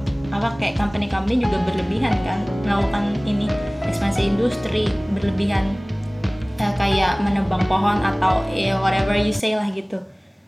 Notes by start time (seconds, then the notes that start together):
Already playing: E3 G#3 C#4 E4 E5
0.07 C#2, kick, snare, closed hi-hat
0.24 snare
0.41 closed hi-hat, high tom
0.59 high tom
0.76 kick, closed hi-hat, mid tom
0.94 mid tom
1.10 closed hi-hat, floor tom
1.27 closed hi-hat, floor tom
1.43 E2 E3 B3 C#4 F#4 G#4 G#5, kick, crash, ride
1.79 floor tom, ride
1.96 A1, snare
2.11 F#4 F#5, kick, snare, clap, ride
2.47 B1 F#3 G#3 C#4, floor tom, ride
2.64 ride
2.79 E4 E5, kick, ride
3.15 C#2, ride
3.47 D#4 D#5, kick, snare, clap, ride
3.67 floor tom
3.82 A1 E4 E5, ride
4.01 floor tom, ride
4.16 B1 D#3 A3 C#4 D#4 F#4 F#5, kick, ride
4.51 D#4 D#5, floor tom, ride
4.70 E1, snare
4.86 kick, snare, clap, ride
5.22 F#1, floor tom, ride
5.38 ride
5.55 kick, ride
5.89 G#1, ride
6.24 kick, snare, clap, ride
6.42 floor tom
6.59 B1, ride
6.76 floor tom, ride
6.91 D2 D4 E4 G#4 G#5, kick, ride
7.27 floor tom, ride
7.45 G#1, snare
7.59 F#4 F#5, kick, snare, clap, ride
7.95 A1 E3 A3 D4, floor tom, ride
8.13 ride
8.27 E5, kick, ride
8.32 E4
8.64 B1, ride
8.96 D5, kick, snare, ride
9.00 D4, clap
9.17 floor tom
9.34 G#1, ride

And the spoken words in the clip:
apa kayak company-company juga berlebihan kan melakukan ini ekspansi industri berlebihan eh, kayak menebang pohon atau ya whatever you say lah gitu.